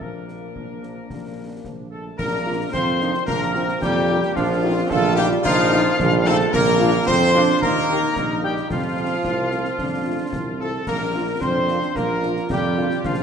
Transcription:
0.01 A#1 A#2 F3 A#3 D4 A#4, concert bass drum
0.28 snare
0.55 A#1 F3, concert bass drum
0.83 snare
1.09 A#1 G3, concert bass drum, snare
1.64 A#1 F3, concert bass drum, snare
1.91 A3 A4 A5
2.18 A#1 A#3 D4 A#4 A#5, concert bass drum, snare, crash
2.46 A#3 D4 F4
2.72 F2 C4 F4 C5 C6, concert bass drum, snare
3.00 A#3 D4 D#4 F4, snare
3.14 snare
3.27 A#1 A#3 D4 A#4 A#5, concert bass drum, snare
3.54 A#3 C4 D4 F4, snare
3.69 snare
3.81 F2 G3 A#3 G4 G5, concert bass drum, snare
4.10 A#3 D4 F4
4.23 snare
4.35 A#1 F3 D4 F4 F5, concert bass drum, snare, crash
4.63 A3 C4 D#4 F4
4.89 A#1 A3 F4 A4 A5, concert bass drum, snare
5.16 G3 A3 D#4 F4 G4 G5, snare
5.32 snare
5.43 A#1 F3 D#4 F4 F5, concert bass drum, snare
5.71 A3 D#4 F4, snare
5.86 snare
5.99 A#1 D4, concert bass drum, snare
6.25 A3 C4 D#4 F4 A4 A5
6.40 snare
6.52 A#1 A#3 A#4 A#5, concert bass drum, snare, crash
6.80 A#3 D4 F4
7.07 F2 C4 C5 C6, concert bass drum, snare
7.34 A#3 D4 F4, snare
7.49 snare
7.61 D#2 A#3 D#4 A#4 A#5, concert bass drum, snare
7.88 A#3 D#4 G4, snare
8.03 snare
8.16 A#1, concert bass drum, snare
8.43 G3 A#3 D#4 G4 G5
8.57 snare
8.69 F2 F3 C4 F4 F5, concert bass drum, snare, crash
8.98 A3 C4 F4
9.24 C2 C4, concert bass drum, snare
9.51 A3 C4 F4, snare
9.65 snare
9.77 F2 D4, concert bass drum, snare
10.07 A3 C4 F4
10.33 C2 C4, concert bass drum, snare
10.60 A3 C4 F4 A4 A5
10.87 A#1 A#3 A#4 A#5, concert bass drum, snare, crash
11.15 A#3 D4 F4
11.40 F2 C4 D4 C5 C6, concert bass drum, snare
11.68 A#3 D4 F4, snare
11.83 snare
11.95 A#1 A#3 F4 A#4 A#5, concert bass drum, snare
12.23 A#3 D4 F4, snare
12.37 snare
12.50 F2 G3 G4 G5, concert bass drum, snare
12.78 A#3 D4 F4
12.91 snare
13.04 A#1 F3 F4 F5, concert bass drum, snare, crash

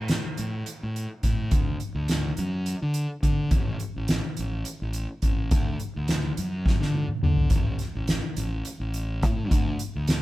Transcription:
0.00 A2
0.08 snare, closed hi-hat
0.37 A2, closed hi-hat
0.66 closed hi-hat
0.83 A2
0.96 closed hi-hat
1.23 A2, kick, snare, closed hi-hat
1.51 D2, kick, closed hi-hat
1.80 closed hi-hat
1.95 D2
2.08 snare, closed hi-hat
2.37 F#2, closed hi-hat
2.66 closed hi-hat
2.82 D3
2.94 closed hi-hat
3.23 D3, kick, closed hi-hat
3.51 A1, kick, closed hi-hat
3.80 closed hi-hat
3.96 A1
4.08 snare, closed hi-hat
4.37 A1, closed hi-hat
4.65 closed hi-hat
4.82 A1
4.93 closed hi-hat
5.22 A1, kick, closed hi-hat
5.51 D2, kick, closed hi-hat
5.80 closed hi-hat
5.96 D2
6.08 snare, closed hi-hat
6.37 F#2, closed hi-hat
6.66 kick, snare
6.81 D3, snare
6.94 high tom
7.08 mid tom
7.23 D3, mid tom
7.36 floor tom
7.50 A1, kick, closed hi-hat
7.79 snare, closed hi-hat
7.95 A1
8.07 snare, closed hi-hat
8.36 A1, closed hi-hat
8.65 closed hi-hat
8.80 A1
8.94 closed hi-hat
9.23 A2, kick, closed hi-hat
9.51 D2, kick, closed hi-hat
9.79 closed hi-hat
9.96 D2
10.07 snare, closed hi-hat

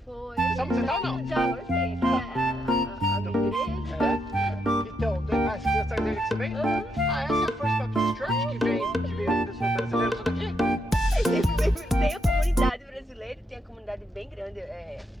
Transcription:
0.37 F2 A5
0.70 A#3 C4 F4 A#4
0.89 A#5
1.03 C3
1.36 A#3 C4 F4 A#4 G5
1.69 F2 F5
2.02 A#3 C4 F4 A#4 C6
2.35 C3 A5
2.68 A#3 C4 F4 A#4 A#5
3.01 G2 A#5
3.34 A#3 D4 G4 A#4
3.53 C6
3.67 D2
4.00 A#3 D4 G4 A#4 A5
4.33 G2 G5
4.66 A#3 D4 G4 A#4 D6
4.99 D2
5.32 A#3 D4 G4 A#4 G5
5.65 D2 G5
5.98 A3 D4 F4 A4, cross-stick
6.16 A5
6.31 A2, cross-stick
6.64 A3 D4 F4 A4 G5
6.97 D2 F5
7.29 A3 D4 F4 A4 D6
7.48 cross-stick
7.63 A2 A5
7.95 A3 D4 F4 A4 C6
8.28 A#2 A#5
8.61 A#3 D4 F4 G4, cross-stick
8.80 C6
8.94 F2, cross-stick
9.27 A#3 D4 F4 G4 A5
9.60 A#2 G5
9.79 cross-stick
9.93 A#3 D4 F4 A#4 D6
10.12 cross-stick
10.26 F2, cross-stick
10.59 A#3 D4 F4 G4 G5, cross-stick
10.92 F1 A5, kick, crash, shaker
11.11 shaker
11.25 F3 A#3 C4 F4 A#4, cross-stick, closed hi-hat, shaker
11.44 A1 A#5, kick, shaker
11.58 cross-stick, shaker
11.77 shaker
11.91 G1 F3 A#3 C4 F4 A#4 G5, kick, closed hi-hat, shaker
12.10 shaker
12.24 F1 F5, kick, shaker
12.43 shaker
12.57 F3 A#3 C4 F4 A#4 C6, closed hi-hat, shaker

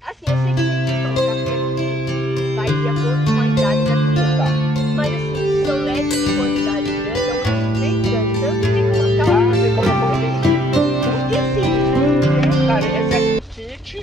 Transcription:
0.27 C3
0.57 E4
0.87 G3
1.16 C5
1.46 C3
1.77 E4
2.07 G3
2.37 C5
2.67 D3
2.96 F4
3.26 A3
3.57 C5
3.86 D3
4.16 F4
4.46 A3
4.76 C5
5.04 G3
5.35 G4
5.65 D4
5.95 A4
6.11 B4
6.26 G3
6.56 G4
6.85 D4
7.15 B4
7.45 A2
7.75 G4
8.04 G3
8.34 A4
8.63 A2
8.94 G4
9.24 G3 F4
9.53 A4
9.83 C3 G3 G4
10.13 C4 E4
10.43 G3 E4 G4
10.73 C4 D4 C5
11.02 C3 C4 G4
11.32 C4
11.63 G3 E4 G4
11.93 C4 D4
12.22 D3 F3
12.52 C4 D4
12.81 A3 A4
13.11 C4 A4

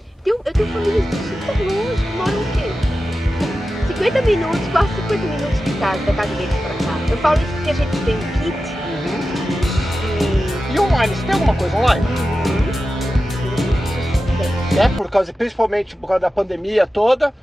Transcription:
0.54 E2 A4 B4 E5, kick, ride
0.83 B3, ride
0.98 kick
1.12 E3, snare, ride
1.26 G#2
1.41 B3, ride
1.55 kick
1.69 G#2 E4, ride
1.84 A2
1.98 A4, kick, ride
2.26 B1 B3, snare, ride
2.41 snare
2.55 E3, kick, ride
2.69 B1
2.83 E2 D5, kick, ride
3.12 B3, ride
3.26 kick
3.40 E3, snare, ride
3.55 G#2
3.68 B3, ride
3.82 kick
3.96 G#2 E4, ride
4.11 A2
4.25 A4, kick, ride
4.53 B1 B3, snare, ride
4.81 A1 A2 C5 E5, kick, ride
5.09 A2, ride
5.39 C4, ride
5.52 kick
5.66 E3, snare, ride
5.81 D2
5.94 C4, ride
6.09 kick
6.23 D2 E4, ride
6.38 C2, snare
6.51 A4, kick, ride
6.80 E2 C4, snare, ride
7.08 E3, kick, ride
7.24 E2
7.35 F1 F3 A4 D5 F5, kick, ride
7.65 C4, ride
7.79 kick
7.93 F3, snare, ride
8.07 A1, kick, snare
8.21 C4, ride
8.36 kick
8.49 D4
8.78 A4
9.06 C4, snare
9.20 snare
9.35 F3, snare
9.49 snare
9.62 E4 G#4 B4, kick, crash, shaker
9.77 E1 E2, kick
9.92 closed hi-hat, shaker
10.07 shaker
10.20 snare, closed hi-hat, shaker
10.34 C2 C3, kick
10.48 closed hi-hat, shaker
10.63 shaker
10.77 closed hi-hat, shaker
10.90 B1 B2, kick
11.04 closed hi-hat, shaker
11.19 shaker
11.33 snare, closed hi-hat, shaker
11.46 E1 E2, kick
11.59 closed hi-hat
11.76 shaker
11.88 kick, closed hi-hat, shaker
12.02 E1 E2, kick
12.16 closed hi-hat, shaker
12.32 shaker
12.45 snare, closed hi-hat, shaker
12.59 C2 C3, kick
12.73 closed hi-hat, shaker
12.89 shaker
13.01 closed hi-hat, shaker
13.15 B1 B2, kick
13.30 closed hi-hat, shaker
13.45 shaker
13.57 snare, closed hi-hat, shaker
13.71 E1 E2, kick, snare
13.86 closed hi-hat, shaker
14.02 shaker
14.13 C4 F4 C5, kick, closed hi-hat, shaker
14.27 F1 F2, kick
14.43 closed hi-hat, shaker
14.58 shaker
14.71 snare, closed hi-hat, shaker
14.83 C2 C3, kick

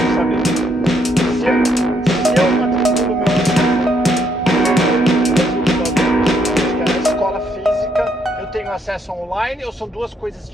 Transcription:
Already playing: G#1 B3 D#4 F#4 A#4
0.23 G#4
0.45 G#1, snare, closed hi-hat
0.56 closed hi-hat
0.71 F#5
0.86 snare
1.05 closed hi-hat
1.17 G#1, snare, closed hi-hat
1.46 G#1 B3 D#4 F#4 A#4
1.65 closed hi-hat
1.77 closed hi-hat
2.07 G#1, snare
2.25 D#5, closed hi-hat
2.36 G#1 B3 D#4 F#4 A#4, snare, closed hi-hat
2.85 G#1 D#5, closed hi-hat
2.97 closed hi-hat
3.26 G#1 D#5, snare
3.37 snare
3.45 snare, closed hi-hat
3.56 B3 D#4 F#4 A#4, snare, closed hi-hat
3.75 C#2
3.87 D#5
4.05 snare, closed hi-hat
4.17 closed hi-hat
4.46 G#1 B3 D#4 F#4 A#4, snare
4.65 B3 D#4 F#4 C#5, closed hi-hat
4.76 G#1 B3 D#4 F#4 A#4, snare, closed hi-hat
5.06 snare
5.25 G#1, closed hi-hat
5.37 snare, closed hi-hat
5.67 snare
5.85 closed hi-hat
5.96 G#1 B3 D#4 F#4 A#4, snare, closed hi-hat
6.26 G#1, snare
6.45 closed hi-hat
6.57 snare, closed hi-hat
6.87 G#1, snare
7.05 D#5, closed hi-hat
7.66 D#5
7.95 D#5
8.07 D#5
8.26 F#5

